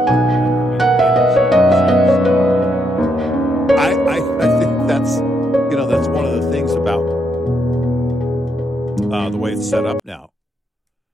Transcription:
0.00 0.11 D#3 medium
0.00 0.11 B3 medium
0.00 0.10 G#4 medium
0.00 0.10 B4 medium
0.00 0.10 D#5 medium
0.00 0.11 F#5 loud
0.07 1.49 B1 medium
0.07 0.76 G#5 medium
0.45 1.03 B3 medium
0.80 1.39 A#4 medium
0.80 0.97 F#5 loud
0.99 1.16 E5 loud
1.16 1.74 B4 medium
1.16 1.33 D#5 loud
1.36 1.52 C#5 medium
1.52 2.10 F#2 medium
1.52 1.69 D#5 loud
1.72 1.88 E5 loud
1.88 2.47 B3 medium
1.88 2.05 D#5 loud
2.08 2.24 C#5 medium
2.25 2.61 B4 medium
2.62 2.98 B4 medium
2.98 4.39 D#2 medium
3.34 3.91 C#4 medium
3.69 4.28 A#4 medium
3.69 4.04 C#5 loud
4.05 4.64 C#5 medium
4.42 5.01 A#2 medium
4.42 5.50 D#5 loud
4.79 5.39 C#4 soft
5.17 5.77 A#4 soft
5.54 5.90 C#5 medium
5.92 7.41 E2 medium
5.92 6.65 C#5 medium
6.30 6.92 B3 soft
6.68 7.30 G#4 soft
6.68 7.05 B4 medium
7.07 7.67 B4 soft
7.46 8.06 B2 soft
7.83 8.44 B3 soft
8.21 8.82 G#4 soft
8.58 8.97 B4 soft
8.97 10.00 G#2 medium
9.35 9.94 B3 soft
9.72 10.00 G#4 soft
9.72 10.00 C#5 medium

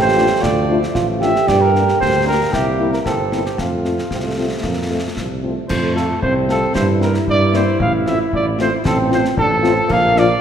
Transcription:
0.00 0.34 A1 medium
0.00 1.45 F3 medium
0.00 1.44 A3 medium
0.00 0.43 G4 loud
0.00 0.43 C5 medium
0.16 0.27 A3 medium
0.16 0.26 D4 medium
0.16 0.26 F4 medium
0.42 0.86 D2 medium
0.42 0.69 F4 medium
0.42 0.95 D5 loud
0.42 concert bass drum medium
0.42 snare medium
0.69 0.79 A3 medium
0.69 0.79 D4 medium
0.69 0.82 E4 medium
0.69 0.79 F4 medium
0.83 snare medium
0.94 1.39 A1 medium
0.94 1.06 F4 medium
0.94 concert bass drum medium
0.94 snare medium
1.20 1.32 A3 medium
1.20 1.32 D4 medium
1.20 1.31 F4 medium
1.20 2.49 G4 medium
1.20 1.49 E5 loud
1.20 snare medium
1.36 snare soft
1.47 1.92 G2 medium
1.47 2.50 D3 medium
1.47 3.41 A#3 medium
1.47 1.62 D5 loud
1.47 concert bass drum medium
1.47 snare medium
1.47 crash soft
1.61 2.00 A#4 medium
1.74 1.84 A#3 medium
1.74 1.84 D4 soft
1.74 1.84 G4 medium
1.74 snare soft
1.88 snare soft
2.00 2.44 D2 medium
2.00 2.25 C5 medium
2.00 concert bass drum medium
2.00 snare medium
2.26 2.36 A#3 medium
2.26 2.36 D4 medium
2.26 2.36 G4 medium
2.26 2.54 A#4 medium
2.52 2.97 C2 medium
2.52 3.41 E3 medium
2.52 3.02 E4 medium
2.52 2.92 G4 medium
2.52 concert bass drum medium
2.52 snare medium
2.79 2.88 A#3 soft
2.79 2.88 C4 soft
2.79 2.89 E4 soft
2.93 2.99 A#4 medium
2.93 snare soft
3.05 3.49 G1 medium
3.05 3.61 C4 medium
3.05 3.42 A4 medium
3.05 concert bass drum medium
3.05 snare medium
3.32 3.42 A#3 soft
3.32 3.42 C4 soft
3.32 3.42 E4 soft
3.32 snare medium
3.45 3.58 G4 medium
3.45 snare soft
3.58 4.02 F2 medium
3.58 5.39 F3 soft
3.58 4.06 A3 medium
3.58 5.39 A3 medium
3.58 5.13 F4 medium
3.58 concert bass drum medium
3.58 snare medium
3.84 3.94 A3 soft
3.84 3.94 C4 soft
3.84 3.94 F4 soft
3.84 snare soft
3.98 snare soft
4.11 4.55 C2 soft
4.11 4.17 C4 medium
4.11 concert bass drum medium
4.11 snare medium
4.25 4.65 A3 medium
4.37 4.47 A3 soft
4.37 4.47 C4 soft
4.37 4.47 F4 soft
4.63 5.08 F2 medium
4.63 4.90 A#3 medium
4.63 concert bass drum medium
4.63 snare medium
4.90 5.00 A3 soft
4.90 5.03 A3 medium
4.90 5.00 C4 soft
4.90 5.00 F4 soft
5.17 5.56 C2 medium
5.17 5.29 F3 medium
5.17 concert bass drum medium
5.17 snare medium
5.43 5.53 A3 soft
5.43 5.68 A3 soft
5.43 5.53 C4 soft
5.43 5.53 F4 soft
5.69 6.13 F2 medium
5.69 6.18 A3 medium
5.69 5.93 C5 medium
5.69 concert bass drum medium
5.69 crash medium
5.96 6.06 A3 medium
5.96 6.06 C4 medium
5.96 6.06 F4 medium
5.96 6.20 A4 medium
5.96 snare soft
6.22 6.66 C2 medium
6.22 6.75 C4 medium
6.22 6.34 C5 loud
6.22 concert bass drum medium
6.47 6.57 A3 medium
6.47 6.57 C4 medium
6.47 6.58 F4 medium
6.47 6.74 A4 loud
6.47 snare medium
6.75 7.19 G2 medium
6.75 8.86 E4 medium
6.75 6.87 C5 medium
6.75 concert bass drum medium
6.75 snare medium
7.00 7.10 A#3 medium
7.00 7.10 C4 medium
7.00 7.10 E4 medium
7.00 7.14 A#4 medium
7.00 snare medium
7.14 snare medium
7.27 7.71 G2 medium
7.27 7.58 D5 loud
7.27 concert bass drum medium
7.54 7.63 A#3 medium
7.54 7.63 C4 medium
7.54 7.63 E4 medium
7.54 7.80 C5 loud
7.54 snare medium
7.79 8.24 A1 medium
7.79 7.92 F5 loud
7.79 concert bass drum loud
8.06 8.16 A3 medium
8.06 8.16 C4 medium
8.06 8.16 F4 medium
8.06 8.19 E5 medium
8.06 snare soft
8.33 8.76 A1 medium
8.33 8.46 D5 loud
8.33 concert bass drum medium
8.59 8.68 A3 medium
8.59 8.68 C4 medium
8.59 8.68 F4 medium
8.59 8.73 C5 medium
8.59 snare medium
8.85 9.29 A1 medium
8.85 9.34 C4 medium
8.85 8.98 A4 loud
8.85 concert bass drum medium
8.85 snare medium
9.10 9.20 A3 medium
9.10 9.20 C4 medium
9.10 9.20 F4 medium
9.10 9.25 C5 medium
9.10 snare medium
9.25 snare medium
9.37 9.81 A1 medium
9.37 9.49 D4 medium
9.37 9.93 A4 loud
9.37 concert bass drum medium
9.62 9.72 A3 medium
9.62 9.74 C4 medium
9.62 9.73 C4 medium
9.62 9.72 F4 medium
9.62 snare medium
9.88 10.34 A#1 medium
9.88 10.38 A#3 medium
9.88 10.20 F5 loud
9.88 concert bass drum medium
9.88 crash soft
10.16 10.25 F3 medium
10.16 10.25 D4 medium
10.16 10.26 F4 medium
10.16 10.40 D5 loud
10.16 snare medium

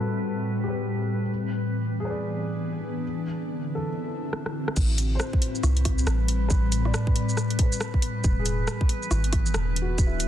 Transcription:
0.00 1.29 A2 medium
0.00 1.29 G3 medium
0.00 1.29 C4 medium
0.00 0.99 F#4 medium
0.00 1.30 A4 medium
0.00 0.67 B4 soft
0.00 1.99 B4 medium
0.00 3.89 B4 medium
0.64 1.46 G4 medium
0.69 1.49 B4 soft
1.28 3.02 E3 medium
1.50 3.03 B3 medium
1.59 3.03 G#4 medium
1.70 3.73 D4 medium
2.00 3.20 G#4 medium
2.05 3.22 B4 medium
2.10 3.25 D5 soft
3.03 4.77 D3 medium
3.15 8.24 C4 medium
3.15 5.71 E4 medium
3.75 3.88 A4 soft
3.82 5.72 F#4 medium
4.33 cross-stick medium
4.46 cross-stick medium
4.68 cross-stick medium
4.75 5.19 A1 loud
4.75 8.24 A2 medium
4.75 10.28 B4 medium
4.75 kick loud
4.75 crash loud
4.75 shaker medium
4.92 8.24 G3 medium
4.98 open hi-hat medium
4.98 shaker medium
5.15 6.41 C5 medium
5.20 cross-stick loud
5.20 shaker medium
5.33 kick loud
5.42 open hi-hat medium
5.55 8.95 B5 medium
5.55 shaker soft
5.63 6.06 C2 medium
5.63 cross-stick medium
5.63 shaker medium
5.77 open hi-hat soft
5.85 kick loud
5.85 cross-stick medium
5.85 open hi-hat medium
5.98 shaker medium
6.07 6.49 A1 medium
6.07 cross-stick loud
6.07 shaker medium
6.28 open hi-hat medium
6.48 6.93 A1 loud
6.48 7.60 B4 medium
6.48 kick loud
6.48 shaker medium
6.72 open hi-hat medium
6.72 shaker medium
6.85 8.12 D5 medium
6.85 cross-stick soft
6.94 cross-stick loud
6.94 shaker medium
7.07 kick loud
7.16 open hi-hat medium
7.29 shaker soft
7.37 cross-stick medium
7.37 shaker medium
7.50 open hi-hat soft
7.59 8.42 B4 medium
7.59 kick loud
7.59 open hi-hat medium
7.72 shaker medium
7.81 cross-stick loud
7.81 shaker medium
7.94 kick medium
8.02 open hi-hat medium
8.24 8.67 E1 loud
8.24 9.98 E3 medium
8.24 kick loud
8.24 shaker medium
8.31 9.98 B3 medium
8.39 9.65 G#4 medium
8.46 open hi-hat medium
8.46 shaker medium
8.68 cross-stick loud
8.68 shaker medium
8.81 kick loud
8.87 10.28 D4 medium
8.87 open hi-hat medium
8.98 9.98 G#4 medium
9.03 shaker soft
9.11 9.54 G#1 medium
9.11 cross-stick medium
9.11 shaker medium
9.24 open hi-hat soft
9.33 kick loud
9.33 cross-stick medium
9.33 open hi-hat medium
9.46 shaker medium
9.54 9.97 E1 medium
9.54 cross-stick loud
9.54 shaker medium
9.76 open hi-hat medium
9.82 10.17 F#4 medium
9.98 10.28 D1 loud
9.98 10.28 D3 medium
9.98 kick loud
9.98 shaker medium
10.07 10.28 E4 medium
10.15 10.28 C3 medium
10.19 10.28 E4 medium
10.19 10.28 F#4 medium
10.19 open hi-hat medium
10.19 shaker medium

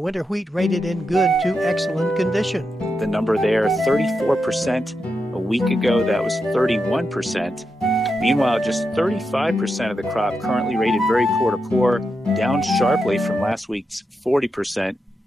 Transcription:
0.58 1.11 G3 medium
0.58 1.09 D4 medium
0.58 1.09 F#4 medium
0.58 1.10 B4 medium
1.13 1.66 D3 medium
1.13 1.39 D4 medium
1.13 1.40 F#4 medium
1.13 1.40 B4 medium
1.13 1.44 F#5 loud
1.42 1.55 E5 medium
1.53 1.91 D4 medium
1.53 1.92 G4 medium
1.53 1.92 B4 medium
1.53 1.94 D5 medium
1.69 2.22 E3 medium
1.97 2.34 D4 soft
1.97 2.34 G4 medium
1.97 2.34 B4 medium
1.97 2.49 B4 medium
2.24 2.78 B2 medium
2.39 2.76 D4 medium
2.39 2.77 G4 medium
2.39 2.77 B4 medium
2.80 3.33 E3 medium
2.80 3.31 C4 medium
2.80 3.32 G4 medium
2.80 3.32 A4 medium
3.36 3.89 E3 medium
3.36 3.59 C4 soft
3.36 3.60 G4 medium
3.36 3.60 A4 medium
3.36 3.43 G5 medium
3.62 3.72 C4 medium
3.62 3.73 G4 medium
3.62 3.73 A4 medium
3.62 3.77 F#5 medium
3.76 4.14 C4 medium
3.76 4.14 E4 medium
3.76 4.15 B4 medium
3.76 4.21 E5 medium
3.92 4.45 A3 medium
4.19 4.56 C4 medium
4.19 4.56 E4 medium
4.19 4.75 C5 medium
4.47 5.00 E3 medium
4.61 4.99 C4 medium
4.61 4.99 E4 medium
4.61 4.99 B4 medium
5.03 5.56 B2 medium
5.03 5.54 A3 medium
5.03 5.55 D#4 soft
5.03 5.55 F#4 medium
5.59 6.12 F#3 medium
5.59 5.82 A3 medium
5.59 5.82 D#4 medium
5.59 5.83 F#4 medium
5.59 5.66 B4 medium
5.85 5.95 A3 medium
5.85 5.96 D#4 soft
5.85 5.96 F#4 medium
5.85 6.18 D#5 medium
5.98 6.37 D4 medium
5.98 6.37 G4 medium
5.98 6.37 B4 medium
6.14 6.67 E3 medium
6.14 6.43 E5 loud
6.41 6.79 D4 medium
6.41 6.79 G4 medium
6.41 6.79 B4 medium
6.41 6.55 D5 medium
6.56 6.95 D5 medium
6.69 7.22 B2 medium
6.84 7.21 D4 medium
6.84 7.21 G4 medium
6.84 7.22 B4 medium
7.25 7.78 D3 medium
7.25 7.61 A3 medium
7.25 7.61 C4 soft
7.25 7.61 F#4 medium
7.81 8.34 A2 medium
7.81 8.07 A3 soft
7.81 8.07 C4 soft
7.81 8.07 F#4 medium
7.81 8.10 F#5 medium
8.09 8.23 E5 medium
8.21 8.59 A3 medium
8.21 8.59 C4 medium
8.21 8.59 F#4 medium
8.21 8.36 F#5 medium
8.36 8.89 D3 medium
8.36 9.16 D5 medium
8.63 8.90 A3 medium
8.63 8.90 C4 soft
8.63 8.90 F#4 medium
8.92 9.45 A2 medium
9.06 9.43 A3 medium
9.06 9.44 C4 medium
9.06 9.44 F#4 medium
9.47 10.00 G3 medium
9.47 9.99 D4 medium
9.47 9.99 F#4 medium
9.47 9.99 B4 medium
10.03 10.56 D3 medium
10.03 10.26 D4 medium
10.03 10.27 F#4 soft
10.03 10.27 B4 medium
10.03 10.16 E5 medium
10.18 10.29 F#5 medium
10.30 10.40 D4 medium
10.30 10.40 F#4 medium
10.30 10.40 B4 medium
10.30 10.36 E5 medium
10.43 10.81 A3 medium
10.43 10.81 C4 medium
10.43 10.82 F#4 medium
10.43 10.70 F#5 medium
10.58 11.11 D3 medium
10.73 10.85 G5 medium
10.85 11.23 A3 medium
10.85 11.23 C4 medium
10.85 11.24 F#4 medium
10.85 10.98 A5 medium
10.98 11.12 B5 medium
11.14 11.67 A2 medium
11.14 11.53 A5 medium
11.28 11.66 A3 medium
11.28 11.66 C4 medium
11.28 11.66 F#4 medium
11.70 12.23 C3 medium
11.70 12.06 G3 medium
11.70 12.06 B3 medium
11.70 12.06 E4 medium
12.25 12.78 G2 medium
12.25 12.52 G3 medium
12.25 12.52 B3 medium
12.25 12.52 E4 medium
12.25 12.55 E5 medium
12.54 12.66 F#5 medium
12.66 13.04 F#3 medium
12.66 13.04 A3 medium
12.66 13.04 D4 medium
12.66 12.83 G5 medium
12.81 13.34 D3 medium
12.81 13.03 F#5 medium
13.02 13.10 E5 medium
13.08 13.35 F#3 medium
13.08 13.35 A3 medium
13.08 13.35 D4 medium
13.08 13.52 D5 medium
13.37 13.52 A2 medium

